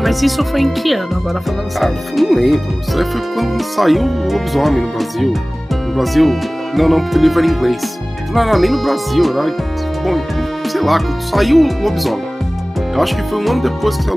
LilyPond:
<<
  \new Staff \with { instrumentName = "Violin section" } { \time 4/4 \key c \phrygian \tempo 4 = 85 <c'' c'''>2 <ees'' ees'''>2 | <c'' c'''>4. <bes' bes''>2~ <bes' bes''>8 | <g' g''>2 <aes' aes''>2 | <c'' c'''>4. <bes' bes''>2~ <bes' bes''>8 |
<g' g''>2 <aes' aes''>4 <bes' bes''>4 | }
  \new Staff \with { instrumentName = "Clean electric guitar" } { \time 4/4 \key c \phrygian <e' bes' c''>16 r8 <e' bes' c''>16 r16 <e' bes' c''>16 r4 <ees' aes' c''>16 r8. <ees' aes' c''>16 r16 | <ees' g' c''>16 r8 <ees' g' c''>16 r16 <ees' g' c''>16 r4 <ees' g' des''>16 r8. <ees' g' des''>16 r16 | <e' bes' c''>16 r8 <e' bes' c''>16 r16 <e' bes' c''>16 r4 <ees' aes' c''>16 r8. <ees' aes' c''>16 r16 | <ees' g' c''>16 r8 <ees' g' c''>16 r16 <ees' g' c''>16 r4 <ees' g' des''>16 r8. <ees' g' des''>16 r16 |
<e' bes' c''>16 r8 <e' bes' c''>16 r16 <e' bes' c''>16 r4 <ees' aes' c''>16 r16 <des' g' bes'>16 r16 <des' g' bes'>16 r16 | }
  \new Staff \with { instrumentName = "Grand piano" } { \time 4/4 \key c \phrygian <c bes e' g' c''>2 <f c' g' aes' ees''>2 | <aes ees' g' bes' c''>4. <ees ees' f' g' des''>2 r8 | <c c' e' g' a' bes'>2 <f c' ees' f' aes'>2 | <aes ees' bes' ces'' c'' g''>4. <ees ees' f' g' des''>2 r8 |
<c c' e' g' bes'>2 <f c' ees' f' aes'>4 <ees bes des' f' g'>4 | }
  \new Staff \with { instrumentName = "Tenor saxophone" } { \time 4/4 \key c \phrygian c'8 e'4 r2 r8 | f'4 ees'8 des'8 bes8 bes4 r8 | c'8 e'4 f'2 r8 | aes'4 f'8 ees'4 ees'4 f'8 |
e'4 c'8 r8 c'8 ees'8 des'8. r16 | }
  \new Staff \with { instrumentName = "Fingered electric bass" } { \clef bass \time 4/4 \key c \phrygian c,8 r16 e,16 r8 f,8 f,,8 g,,16 r8 aes,,16 g,,8 | aes,,8 r16 c,16 r8 ees,8 des,8 ees,16 r8 g,16 bes,,8 | c,8 r16 e,16 r8 f,8 f,,8 g,,16 r8 aes,,16 g,,8 | aes,,8 r16 c,16 r8 ees,8 des,8 ees,16 r8 g,16 bes,,8 |
c,8 r16 e,16 r8 f,8 f,,8 aes,,16 r16 ees,8 des,8 | }
  \new DrumStaff \with { instrumentName = "Drums" } \drummode { \time 4/4 <hh bd>8 <hh bd>16 <hh sn>16 <hh sn>8 <hho bd>16 hh16 <hh bd>8 <hh bd>8 <hh sn>8 hh16 <bd sn>16 | <hh bd>8 hh8 <hh sn>8 <hho bd>8 hh8 <hh bd>8 <hh sn>8 <hh bd>16 sn16 | <hh bd>8 <hh bd>8 <hh sn>8 <hho bd>8 <hh bd>8 <hh bd>8 <hh sn>8 hh16 <bd sn>16 | <hh bd>8 hh8 <hh sn>8 <hho bd>8 hh8 <hh bd>8 <hh sn>8 <hh bd>16 sn16 |
<hh bd>8 <hh bd>16 <hh sn>16 <hh sn>8 <hho bd>16 hh16 <hh bd>8 <hh bd>8 <hh sn>8 hh16 <bd sn>16 | }
>>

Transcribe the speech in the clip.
né? mas isso foi em que ano, agora falando ah, sério? não lembro. Isso aí foi quando saiu o Lobisomem no Brasil. No Brasil. Não, não, porque o livro era em inglês. Então não era nem no Brasil, era. Bom, sei lá, quando saiu o Lobisomem. Eu acho que foi um ano depois que saiu